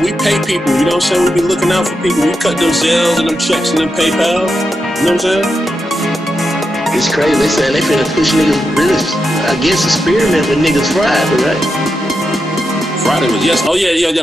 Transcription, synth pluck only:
0.00 0.17 C6 medium
0.19 0.52 C6 loud
0.55 0.88 C6 medium
0.91 1.08 D#6 medium
1.27 1.59 F6 medium
1.62 1.83 C6 loud
1.86 2.07 C#6 medium
2.10 2.43 C#6 loud
2.46 2.79 C#6 medium
2.81 2.99 D#6 medium
3.17 3.50 F6 medium
3.53 3.74 C#6 loud
3.77 3.98 D#6 medium
4.00 4.33 D#6 loud
4.36 4.69 D#6 loud
4.72 4.89 F6 medium
5.08 5.40 G6 medium
5.43 5.64 D#6 loud
5.67 5.88 C#6 medium
5.91 6.24 C#6 loud
6.27 6.60 C#6 medium
6.62 6.80 D#6 medium
6.86 7.19 A#5 loud
7.22 7.55 E6 medium
7.58 7.79 C6 medium
7.81 8.14 C6 medium
8.17 8.50 C6 medium
8.53 8.74 C6 medium
8.77 9.09 C6 loud
9.12 9.45 C6 medium
9.48 9.69 C6 medium
9.72 10.05 C6 loud
10.08 10.40 C6 medium
10.43 10.64 C6 medium
10.67 11.00 C6 loud
11.03 11.36 C6 medium
11.38 11.59 C6 medium
11.62 11.84 C6 loud
11.86 12.07 C6 medium
12.10 12.32 C6 loud
12.34 12.55 C6 medium
12.58 12.79 C6 loud
12.81 13.02 C6 medium
13.05 13.27 C6 loud
13.29 13.50 C6 medium
13.53 13.67 C6 medium

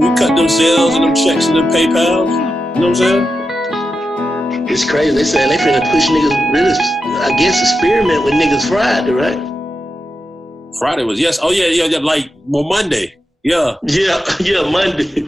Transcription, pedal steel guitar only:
0.00 0.27 B3 loud
0.29 0.41 C#4 medium
0.39 0.76 E4 medium
0.77 0.87 C#4 medium
0.88 1.36 C#4 medium
1.36 2.49 E4 medium
3.03 3.46 C#5 medium
3.49 3.71 B4 medium
3.73 3.92 G#4 medium
3.93 4.39 G#4 medium
5.36 5.58 G#5 medium
5.59 5.82 F#5 medium
5.82 6.05 G#5 medium
6.08 6.30 B5 medium
6.31 6.54 G#5 medium
6.54 6.78 F#5 medium
6.80 7.02 G#5 medium
7.02 7.27 B5 medium
7.30 7.54 G#5 medium
7.53 7.78 F#5 medium
7.79 8.05 G#5 medium
8.05 8.31 B5 medium
8.32 8.59 G#5 medium

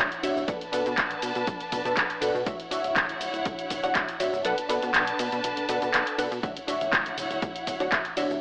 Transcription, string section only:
0.00 0.46 E4 medium
0.00 0.46 C#5 medium
0.00 0.46 F#5 medium
0.48 2.45 D4 medium
0.48 2.45 B4 medium
0.48 2.45 A5 loud
2.47 4.43 E4 medium
2.47 4.43 C#5 medium
2.47 4.43 F#5 loud
4.45 6.42 D4 medium
4.45 6.41 B4 medium
4.45 6.41 A5 loud
6.43 8.40 E4 medium
6.43 8.40 C#5 medium
6.43 8.40 F#5 medium

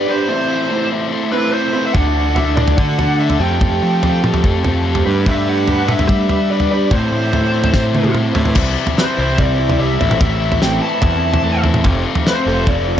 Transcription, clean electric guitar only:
0.07 0.28 D4 medium
0.07 0.28 G4 medium
0.07 0.27 B4 medium
0.27 0.68 A2 medium
0.27 0.70 E3 medium
0.27 0.70 A3 medium
0.27 0.69 C4 medium
0.27 0.71 E4 medium
0.69 1.12 A2 medium
0.69 1.12 E3 medium
0.69 0.92 A3 medium
0.69 0.91 C4 medium
0.69 0.90 E4 medium
0.91 1.33 A3 medium
0.91 1.32 C4 medium
0.91 1.31 E4 medium
1.32 1.75 A3 soft
1.32 1.73 C4 medium
1.32 1.72 E4 medium
1.73 1.94 A3 medium
1.73 1.94 C4 medium
1.73 1.94 E4 medium
1.73 1.93 B4 medium
1.94 2.34 D3 medium
1.94 2.35 E3 medium
1.94 2.36 A3 medium
1.94 2.36 D4 loud
1.94 2.36 F#4 medium
2.35 2.77 D3 medium
2.35 2.78 E3 medium
2.35 2.57 A3 medium
2.35 2.56 D4 medium
2.35 2.55 F#4 medium
2.56 2.99 A3 medium
2.56 2.98 D4 medium
2.56 2.97 F#4 medium
2.98 3.41 A3 medium
2.98 3.39 D4 medium
2.98 3.38 F#4 medium
3.40 3.59 F3 medium
3.40 3.60 A3 medium
3.40 3.60 C4 medium
3.40 3.62 G4 medium
3.60 4.01 F3 medium
3.60 4.02 A3 medium
3.60 4.02 C4 medium
3.60 4.03 G4 medium
4.02 4.43 F3 medium
4.02 4.24 A3 medium
4.02 4.22 C4 medium
4.02 4.22 G4 loud
4.22 4.65 A3 soft
4.22 4.64 C4 medium
4.22 4.62 G4 medium
4.64 5.06 A3 soft
4.64 5.05 C4 medium
4.64 5.04 G4 medium
5.05 5.24 G3 medium
5.05 5.26 A3 medium
5.05 5.25 D4 medium
5.05 5.26 G4 medium
5.05 5.27 B4 medium
5.25 5.66 G3 medium
5.25 5.67 A3 medium
5.25 5.66 D4 medium
5.25 5.67 G4 medium
5.25 5.68 B4 medium
5.67 6.09 G3 medium
5.67 6.32 A3 medium
5.67 5.88 D4 medium
5.67 5.87 G4 medium
5.67 5.87 B4 loud
5.87 6.29 D4 medium
5.87 6.29 G4 medium
5.87 6.28 B4 medium
6.29 6.71 D4 medium
6.29 6.70 G4 medium
6.29 6.69 B4 medium
6.70 6.91 D4 medium
6.70 6.91 G4 medium
6.70 6.90 B4 medium
6.90 7.30 A2 medium
6.90 7.30 E3 medium
6.90 7.30 A3 medium
6.90 7.31 C4 medium
6.90 7.32 E4 medium
7.31 7.73 A2 medium
7.31 7.74 E3 medium
7.31 7.53 A3 medium
7.31 7.53 C4 medium
7.31 7.52 E4 medium
7.53 7.95 A3 medium
7.53 7.94 C4 medium
7.53 7.94 E4 medium
7.95 8.36 A3 medium
7.95 8.35 C4 medium
7.95 8.35 E4 medium
8.35 8.56 A3 medium
8.35 8.56 C4 medium
8.35 8.55 E4 medium
8.35 8.55 B4 medium
8.56 9.59 C3 medium
8.98 9.38 C4 medium
9.18 10.82 C5 medium
9.39 10.61 C4 medium
9.59 10.00 E4 medium
9.80 10.01 G3 medium
10.00 10.20 A2 medium
10.21 11.24 A2 medium
10.62 11.02 C4 medium
10.82 11.85 B4 medium
11.03 11.63 C4 medium
11.24 11.85 E4 medium
11.44 13.00 A3 medium
11.64 12.25 C4 medium
11.85 12.87 F3 medium
12.26 12.66 C4 medium
12.46 13.00 A4 medium
12.67 13.00 C4 medium
12.87 13.00 F4 medium

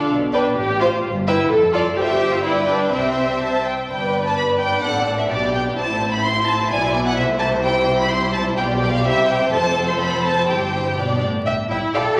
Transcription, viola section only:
0.00 0.11 D4 medium
0.34 0.55 D4 medium
0.57 0.80 G4 medium
0.81 1.04 F4 medium
1.27 1.49 E4 medium
1.51 1.74 A4 medium
1.74 1.82 F4 medium
1.97 2.00 G4 medium
2.04 2.11 F4 medium
2.10 2.32 G4 medium
2.32 2.44 F4 medium
2.43 2.67 E4 medium
2.69 2.92 D4 medium
2.93 3.64 C4 medium
3.89 4.80 B3 soft
3.89 5.74 D4 soft
4.84 5.28 C4 soft
5.30 5.74 B3 soft
5.78 6.67 C4 soft
5.78 7.60 E4 soft
6.72 7.15 B3 soft
7.19 7.62 A3 medium
7.65 9.01 G3 medium
7.65 8.54 E4 medium
8.58 9.01 F4 soft
9.05 10.94 C4 medium
9.05 9.48 E4 medium
9.51 10.44 F4 soft
10.48 10.94 E4 soft
10.97 11.24 B3 soft
10.97 11.24 D4 soft
11.71 11.93 E4 medium
11.95 12.18 A4 medium

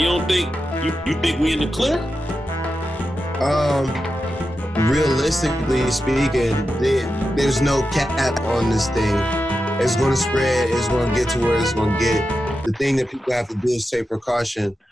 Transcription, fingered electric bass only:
0.00 0.14 C2 medium
0.18 1.00 E2 medium
1.06 1.39 E2 medium
1.41 1.58 B1 medium
1.59 2.41 A1 medium
2.47 2.96 E2 medium
2.99 3.81 F2 medium
3.87 4.20 F2 medium
4.22 4.39 F2 medium
4.39 5.22 E2 medium
5.28 5.77 B1 medium
5.81 6.63 A1 medium
6.69 7.18 E2 medium
7.21 8.03 A1 medium
8.09 8.58 E2 loud
8.62 9.44 C2 loud
9.49 9.98 G2 loud
10.02 10.84 E2 medium
10.89 11.38 B1 medium
11.42 12.24 D2 medium
12.30 12.62 D2 loud

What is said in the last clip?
You don't think you, you think we in the clear? Um, realistically speaking, there, there's no cap on this thing. It's going to spread. It's going to get to where it's going to get. The thing that people have to do is take precaution.